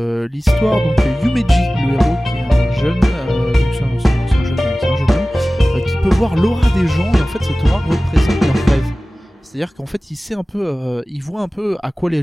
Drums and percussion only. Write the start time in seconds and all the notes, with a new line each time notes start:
0.47 kick, closed hi-hat
0.97 kick, snare, closed hi-hat
1.49 kick, closed hi-hat
2.00 kick, snare, closed hi-hat
2.52 kick, closed hi-hat
3.02 kick, snare, closed hi-hat
3.54 kick, closed hi-hat
4.05 kick, snare, closed hi-hat
4.31 kick
4.57 closed hi-hat
5.08 kick, snare, closed hi-hat
5.60 kick, closed hi-hat
6.11 kick, snare, closed hi-hat
6.63 kick, closed hi-hat
6.88 open hi-hat
7.14 kick, snare, closed hi-hat
7.40 open hi-hat
7.65 kick, snare
7.90 snare
8.16 kick, snare
8.29 snare
8.41 snare
8.54 snare
8.67 kick, snare, ride bell